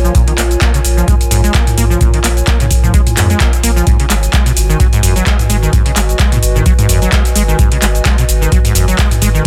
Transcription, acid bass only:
0.04 F3
0.15 A#2
0.27 D#3
0.38 A#3
0.61 A#3
0.74 C#3
0.97 F3
1.08 G#3
1.31 G#2
1.44 G#3
1.54 A#3
1.78 A#3
1.90 F3
2.01 A#2
2.14 D#3
2.24 A#3
2.47 A#3
2.60 C#3
2.83 F3
2.94 G#3
3.17 G#2
3.30 G#3
3.40 A#3
3.63 A#3
3.76 F3
3.87 G#2
4.00 C#3
4.10 G#3
4.33 G#3
4.46 B2
4.69 D#3
4.80 F#3
4.93 G#2
5.03 F#2
5.16 F#3
5.26 G#3
5.50 G#3
5.62 D#3
5.73 G#2
5.86 C#3
5.96 G#3
6.19 G#3
6.32 B2
6.55 D#3
6.66 F#3
6.79 G#2
6.89 F#2
7.02 F#3
7.12 G#3
7.35 G#3
7.48 D#3
7.59 G#2
7.72 C#3
7.82 G#3
8.05 G#3
8.18 B2
8.41 D#3
8.52 F#3
8.65 G#2
8.75 F#2
8.88 F#3
8.98 G#3
9.22 G#3
9.35 D#3

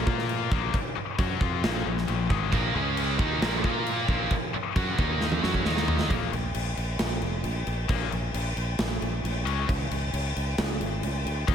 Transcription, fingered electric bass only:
0.07 A#2
0.51 A#1
0.96 muted fingered electric bass stroke
1.19 F#2
1.41 F2
1.64 A#1
1.86 A#1
2.09 A#1
2.30 G#1
2.53 A#1
2.75 C#2
3.19 D#2
3.42 A#1
3.64 A#2
4.08 A#1
4.54 muted fingered electric bass stroke
4.76 F#2
4.98 D#2
5.44 F#2
5.66 D#2
6.10 A#1
6.32 A#1
6.55 A#1
6.77 A#1
7.00 A#1
7.23 F1
7.44 A#1
7.67 A#1
7.89 A#1
8.12 A#1
8.34 A#1
8.56 A#1
8.79 A#1
9.02 A#1
9.24 A#1
9.46 C#2
9.69 C#2
9.91 C#2
10.13 C#2
10.36 C#2
10.58 C#2
10.80 G#1
11.03 C#2
11.25 D2
11.48 D#2

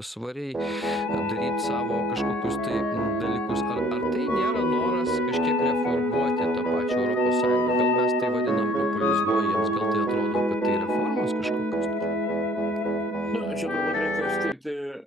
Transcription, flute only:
0.81 G#5
1.08 A5
1.35 G#5
1.89 G#5
2.16 F#5
2.57 E5
2.69 D#5
2.96 E5
3.23 F#5
3.48 G#5
4.01 B5
4.27 C#6
4.53 B5
5.07 B5
5.31 A5
5.74 G#5
5.84 F#5
6.11 G#5
6.37 A5
6.64 B5
7.17 A5
7.43 B5
7.68 A5
8.22 A5
8.73 C#6
9.01 D#6
9.26 C#6
9.79 C#6
10.34 G#5
10.62 A5
10.87 G#5
11.16 F#5
11.43 D#5
11.72 E5
13.40 E5
13.66 G5
13.94 E5
14.21 G5
14.48 E5

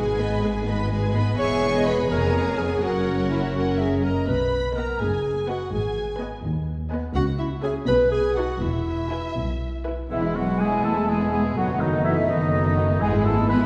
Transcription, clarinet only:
Already playing: G#4
1.39 C#5
1.87 B4
2.11 A#4
2.59 G#4
2.83 F#4
3.31 E4
3.55 F#4
3.80 G#4
4.04 A#4
4.28 B4
4.76 A#4
5.01 G#4
5.50 F#4
5.74 G#4
7.15 F#4
7.39 E4
7.63 G#4
7.88 B4
8.12 G#4
8.37 F#4
8.61 E4
10.11 B3
13.02 E4

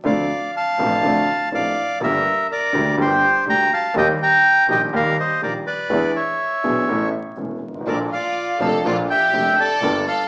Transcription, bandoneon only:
0.05 D5 F5
0.57 F5 A5
1.54 D5 F5
2.03 A#4 E5
2.52 A#4 D5
3.01 G4 C5
3.49 G5 A#5
3.73 F5 A5
3.98 D#5 G5
4.22 G5 A#5
4.71 D#5 G5
4.96 A#4 F5
5.20 C5 D#5
5.43 A#4 D5
5.67 B4 D5
6.16 C#5 E5
7.88 A#4 D5
8.13 D5 F5
8.61 F5 A5
8.86 D5 F5
9.10 E5 G5
9.60 D5 A5
10.07 F5 A5

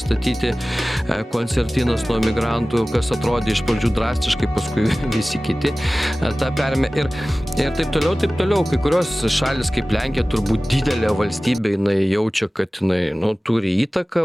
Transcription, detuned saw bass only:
Already playing: B1
0.42 B1
1.51 D2
2.23 D2
3.31 F#1
3.81 F1
4.03 D2
4.40 D2
5.12 D2
6.20 D2
6.75 D2
7.29 E1
7.79 D#1
8.01 E2
9.10 G1
9.82 E1
10.18 E1
10.68 D#1
10.90 E2

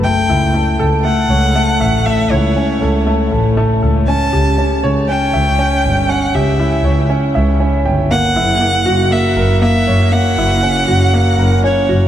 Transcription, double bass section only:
0.29 C#2
0.80 C#2
1.30 C#2
1.80 A1
2.30 C#2
2.81 C#2
3.32 A1
3.82 C#2
4.33 C#2
4.83 C#2
5.34 C#2
5.84 G1
6.34 C#2
6.84 C#2
7.35 C#2
7.85 G1
8.36 F#1
8.86 F#1
9.37 F#1
9.88 F#2
10.37 F#1
10.88 F#1
11.38 F#1
11.89 F#1

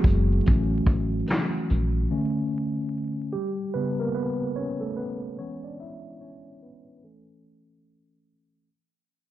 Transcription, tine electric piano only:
Already playing: E3 F#3 G#3 B3 F#4 G#4
0.46 E3 A3 C#4
2.10 D3 A3 C#4
3.33 G3 G4
3.74 C#3 G3 B3 B4
4.00 A#3 A#4
4.14 B3 B4
4.56 C#4 C#5
4.81 A3 A4
4.97 B3 B4
5.38 E3 G#3 B3 C#4 C#5
5.64 D4 D5
5.80 E4 E5
6.21 C#4 C#5
6.63 B3 B4
6.98 B4
7.04 E3 A3 C#4 A4

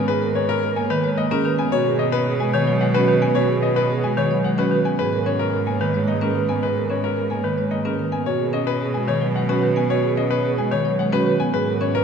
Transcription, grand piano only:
Already playing: G#5
0.08 B4
0.35 C#5
0.49 A#4
0.76 G#5
0.90 B4
1.18 D#5
1.31 A#4
1.59 G#5
1.72 C#5
1.99 D#5
2.12 B4
2.40 G#5
2.54 C#5
2.81 F#5
2.94 B4
3.22 G#5
3.35 C#5
3.63 D#5
3.76 B4
4.04 G#5
4.17 C#5
4.44 F#5
4.59 B4
4.85 G#5
4.99 B4
5.26 C#5
5.39 A#4
5.67 G#5
5.81 B4
6.08 D#5
6.22 A#4
6.49 G#5
6.63 B4
6.90 C#5
7.04 A#4
7.31 G#5
7.44 B4
7.71 D#5
7.85 A#4
8.12 G#5
8.26 C#5
8.54 D#5
8.67 B4
8.94 G#5
9.08 C#5
9.36 F#5
9.49 B4
9.77 G#5
9.90 C#5
10.17 D#5
10.31 B4
10.58 G#5
10.72 C#5
10.99 F#5
11.13 B4
11.40 G#5
11.54 B4
11.81 C#5
11.95 A#4

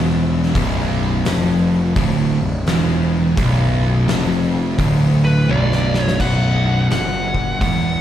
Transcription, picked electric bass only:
Already playing: E1
0.55 B0
1.26 F1
1.96 D1
2.41 B0
2.66 E1
3.37 B0
4.08 F1
4.79 D1
5.49 B0
6.20 B0
6.91 F#1
7.61 E1

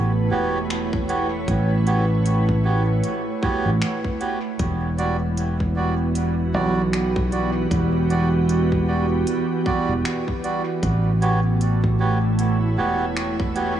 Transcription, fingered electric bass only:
Already playing: A1
0.31 E1
1.48 A1
3.66 A1
4.59 E1
6.54 B1
7.71 E1
9.89 E1
10.83 A1
12.78 E1

